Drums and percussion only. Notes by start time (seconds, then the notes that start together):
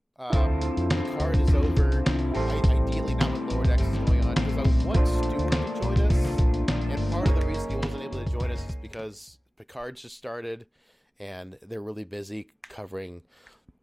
0.33 kick, closed hi-hat
0.61 closed hi-hat
0.77 closed hi-hat
0.90 snare, closed hi-hat
1.05 closed hi-hat
1.20 closed hi-hat
1.34 kick, closed hi-hat
1.48 kick, closed hi-hat
1.63 snare
1.77 kick, closed hi-hat
1.92 closed hi-hat
2.06 snare, closed hi-hat
2.19 closed hi-hat
2.35 open hi-hat
2.50 closed hi-hat
2.64 kick, closed hi-hat
2.92 closed hi-hat
3.08 closed hi-hat
3.21 snare, closed hi-hat
3.35 closed hi-hat
3.50 closed hi-hat
3.65 kick, closed hi-hat
3.78 closed hi-hat
3.93 snare
4.07 kick, closed hi-hat
4.22 closed hi-hat
4.36 snare, closed hi-hat
4.49 closed hi-hat
4.64 kick, open hi-hat
4.80 closed hi-hat
4.94 kick, closed hi-hat
5.23 closed hi-hat
5.39 closed hi-hat
5.52 snare, closed hi-hat
5.67 closed hi-hat
5.82 closed hi-hat
5.96 kick, closed hi-hat
6.10 kick, closed hi-hat
6.25 snare
6.38 kick, closed hi-hat
6.54 closed hi-hat
6.68 snare, closed hi-hat
6.81 closed hi-hat
6.97 open hi-hat
7.12 closed hi-hat
7.26 kick, closed hi-hat
7.41 closed hi-hat
7.54 closed hi-hat
7.71 closed hi-hat
7.83 snare, closed hi-hat
7.98 closed hi-hat
8.13 closed hi-hat
8.27 kick, closed hi-hat
8.40 kick, closed hi-hat
8.55 snare, closed hi-hat
8.69 kick, closed hi-hat
8.85 closed hi-hat
8.99 snare, closed hi-hat
9.12 closed hi-hat
9.27 kick, closed hi-hat
9.43 closed hi-hat